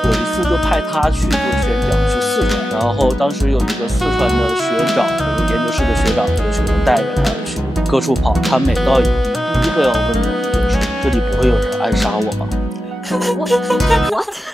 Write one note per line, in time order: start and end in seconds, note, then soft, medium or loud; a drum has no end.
0.00 0.11 B2 loud
0.00 0.40 F#3 medium
0.00 0.40 A3 medium
0.00 0.41 C#4 medium
0.00 0.44 D#4 loud
0.00 kick medium
0.00 closed hi-hat soft
0.04 0.41 D#4 medium
0.13 snare loud
0.13 clap medium
0.13 closed hi-hat medium
0.33 0.37 B1 soft
0.33 closed hi-hat soft
0.43 0.58 B1 medium
0.43 0.99 D#4 loud
0.43 closed hi-hat medium
0.63 1.00 F#3 medium
0.63 1.00 A3 medium
0.63 1.00 C#4 medium
0.63 1.00 D#4 medium
0.63 kick medium
0.63 closed hi-hat medium
0.73 closed hi-hat medium
0.93 closed hi-hat medium
1.03 1.25 B1 medium
1.03 kick medium
1.03 closed hi-hat medium
1.22 1.59 F#3 medium
1.22 1.59 A3 medium
1.22 1.59 C#4 medium
1.22 1.60 D#4 medium
1.22 kick medium
1.22 closed hi-hat medium
1.32 1.40 C#2 soft
1.32 1.65 C#4 loud
1.32 snare loud
1.32 clap medium
1.32 closed hi-hat medium
1.52 1.60 C#2 medium
1.52 closed hi-hat soft
1.62 3.41 B3 loud
1.62 kick medium
1.62 closed hi-hat medium
1.82 1.90 F#1 medium
1.82 1.92 F#3 medium
1.82 1.92 A3 medium
1.82 1.92 C#4 medium
1.82 1.92 D#4 medium
1.82 closed hi-hat soft
1.92 2.07 G#1 loud
1.92 kick loud
1.92 closed hi-hat medium
2.12 closed hi-hat soft
2.22 2.30 G#2 medium
2.22 closed hi-hat medium
2.41 2.49 G#2 loud
2.41 2.78 F#3 medium
2.41 2.78 G#3 medium
2.41 2.78 B3 medium
2.41 2.79 D#4 loud
2.41 kick medium
2.41 closed hi-hat soft
2.50 snare loud
2.50 clap medium
2.50 closed hi-hat medium
2.71 2.75 G#1 soft
2.71 closed hi-hat soft
2.81 2.96 G#1 medium
2.81 closed hi-hat medium
3.00 3.37 F#3 medium
3.00 3.38 G#3 medium
3.00 3.38 B3 medium
3.00 3.38 D#4 medium
3.00 kick medium
3.00 closed hi-hat soft
3.11 closed hi-hat medium
3.31 closed hi-hat soft
3.40 3.63 G#1 medium
3.40 kick medium
3.40 closed hi-hat medium
3.60 3.97 F#3 medium
3.60 3.97 G#3 medium
3.60 3.97 B3 medium
3.60 3.97 D#4 loud
3.60 closed hi-hat medium
3.69 snare loud
3.69 clap medium
3.69 closed hi-hat medium
3.89 3.98 B1 medium
3.89 kick medium
3.89 closed hi-hat soft
4.00 4.15 A1 medium
4.00 4.62 F#4 loud
4.00 closed hi-hat medium
4.19 4.27 B1 medium
4.19 4.29 F#3 medium
4.19 4.30 G#3 medium
4.19 4.30 B3 medium
4.19 4.30 D#4 medium
4.19 closed hi-hat soft
4.29 4.44 C#2 loud
4.29 closed hi-hat medium
4.49 closed hi-hat soft
4.59 4.67 C#3 soft
4.59 5.21 E4 loud
4.59 closed hi-hat medium
4.79 4.87 C#3 loud
4.79 5.16 E3 medium
4.79 5.16 F#3 medium
4.79 5.16 B3 medium
4.79 5.16 D#5 medium
4.79 closed hi-hat soft
4.88 snare loud
4.88 clap medium
4.88 closed hi-hat medium
5.08 5.13 C#2 soft
5.08 closed hi-hat soft
5.18 5.34 C#2 medium
5.18 5.81 D#4 loud
5.18 closed hi-hat medium
5.38 5.75 E3 medium
5.38 5.75 F#3 medium
5.38 5.75 B3 medium
5.38 5.76 D#4 medium
5.38 kick medium
5.38 closed hi-hat medium
5.48 closed hi-hat medium
5.68 closed hi-hat soft
5.78 6.00 C#2 medium
5.78 6.10 C#4 medium
5.78 kick medium
5.78 closed hi-hat medium
5.97 6.34 E3 medium
5.97 6.35 F#3 medium
5.97 6.35 B3 medium
5.97 6.35 D#4 medium
5.97 kick medium
5.97 closed hi-hat medium
6.07 6.16 E2 soft
6.07 6.40 B3 medium
6.07 snare loud
6.07 clap medium
6.07 closed hi-hat medium
6.27 6.35 E2 medium
6.27 closed hi-hat soft
6.37 6.67 G#3 medium
6.37 kick medium
6.37 closed hi-hat medium
6.57 6.65 B1 medium
6.57 6.94 E3 medium
6.57 6.94 F#3 medium
6.57 6.94 B3 medium
6.57 6.95 D#4 medium
6.57 closed hi-hat soft
6.67 6.82 C#2 loud
6.67 6.95 G#3 medium
6.67 kick medium
6.67 closed hi-hat medium
6.87 closed hi-hat soft
6.97 7.05 C#3 soft
6.97 7.53 B3 medium
6.97 closed hi-hat medium
7.16 7.24 C#3 loud
7.16 7.53 E3 medium
7.16 7.53 F#3 medium
7.16 7.54 B3 medium
7.16 7.54 D#4 medium
7.16 kick medium
7.16 closed hi-hat soft
7.26 snare loud
7.26 clap medium
7.26 closed hi-hat medium
7.46 7.51 C#2 soft
7.46 closed hi-hat soft
7.56 7.71 C#2 medium
7.56 closed hi-hat medium
7.76 8.13 E3 medium
7.76 8.13 F#3 medium
7.76 8.13 B3 medium
7.76 8.13 D#4 loud
7.76 kick medium
7.76 closed hi-hat medium
7.86 closed hi-hat medium
8.06 closed hi-hat medium
8.16 8.38 C#2 loud
8.16 kick medium
8.16 closed hi-hat medium
8.35 8.72 E3 medium
8.35 8.72 F#3 medium
8.35 8.72 B3 medium
8.35 8.73 F#4 loud
8.35 closed hi-hat medium
8.44 snare loud
8.44 clap medium
8.44 closed hi-hat medium
8.65 8.73 E2 medium
8.65 kick medium
8.65 closed hi-hat soft
8.75 8.90 G#1 medium
8.75 9.37 B3 loud
8.75 closed hi-hat medium
8.94 9.02 A1 medium
8.94 9.05 E3 medium
8.94 9.05 F#3 medium
8.94 9.05 B3 medium
8.94 9.05 D#4 medium
8.94 closed hi-hat soft
9.05 9.20 B1 medium
9.05 kick medium
9.05 closed hi-hat medium
9.25 closed hi-hat medium
9.35 9.43 B2 medium
9.35 9.94 D#4 loud
9.35 closed hi-hat medium
9.53 9.62 B2 loud
9.53 9.91 F#3 medium
9.53 9.91 A3 medium
9.53 9.91 C#4 medium
9.53 9.91 D#4 medium
9.53 kick medium
9.53 closed hi-hat soft
9.63 snare loud
9.63 clap medium
9.63 closed hi-hat medium
9.84 9.88 B1 soft
9.84 closed hi-hat soft
9.94 10.09 B1 medium
9.94 10.13 D#4 loud
9.94 closed hi-hat medium
10.13 10.50 F#3 medium
10.13 10.50 A3 medium
10.13 10.75 B3 medium
10.13 10.51 C#4 medium
10.13 10.51 D#4 loud
10.13 kick medium
10.13 closed hi-hat medium
10.24 closed hi-hat medium
10.44 closed hi-hat medium
10.54 10.76 B1 medium
10.54 kick medium
10.54 closed hi-hat medium
10.73 11.10 F#3 medium
10.73 11.10 A3 medium
10.73 11.10 C#4 medium
10.73 11.15 C#4 loud
10.73 11.10 D#4 medium
10.73 kick loud
10.73 closed hi-hat medium
10.82 10.91 C#2 medium
10.82 snare loud
10.82 clap medium
10.82 closed hi-hat medium
11.03 11.11 C#2 medium
11.03 closed hi-hat soft
11.13 12.32 B3 medium
11.13 kick medium
11.13 closed hi-hat medium
11.32 11.40 F#1 medium
11.32 11.42 F#3 medium
11.32 11.43 A3 medium
11.32 11.43 C#4 medium
11.32 11.43 D#4 medium
11.32 closed hi-hat soft
11.43 11.57 G#1 loud
11.43 kick medium
11.43 closed hi-hat medium
11.62 closed hi-hat soft
11.72 11.80 G#2 medium
11.72 closed hi-hat medium
11.92 12.00 G#2 loud
11.92 12.29 F#3 medium
11.92 12.29 G#3 medium
11.92 12.29 B3 medium
11.92 12.29 D#4 medium
11.92 kick medium
11.92 closed hi-hat soft
12.01 snare loud
12.01 clap medium
12.01 closed hi-hat medium
12.22 12.26 G#1 soft
12.22 closed hi-hat soft
12.32 12.47 G#1 medium
12.32 closed hi-hat medium
12.51 12.88 F#3 medium
12.51 12.88 G#3 medium
12.51 12.88 B3 medium
12.51 12.88 D#4 medium
12.51 kick medium
12.51 closed hi-hat medium
12.91 13.19 F#5 medium
13.10 13.47 F#3 loud
13.10 13.48 G#3 medium
13.10 13.48 B3 medium
13.10 13.48 D#4 loud
13.21 13.76 G#5 medium
13.51 13.83 B3 medium
13.70 13.80 F#3 medium
13.70 13.80 G#3 medium
13.70 13.80 B3 medium
13.70 13.80 D#4 medium
13.80 14.03 C#2 loud
13.80 14.02 D#4 loud
13.80 14.10 D#4 loud
13.80 14.02 E4 medium
13.80 14.02 F#4 medium
13.80 14.10 B4 medium
13.80 14.02 B4 loud
13.80 14.10 F#5 medium
13.80 14.10 D#6 medium
13.80 14.10 E6 medium
13.80 kick loud
13.80 closed hi-hat medium
13.80 tambourine medium
13.99 14.10 E3 medium
13.99 14.10 F#3 medium
13.99 14.10 B3 medium
13.99 14.10 D#4 medium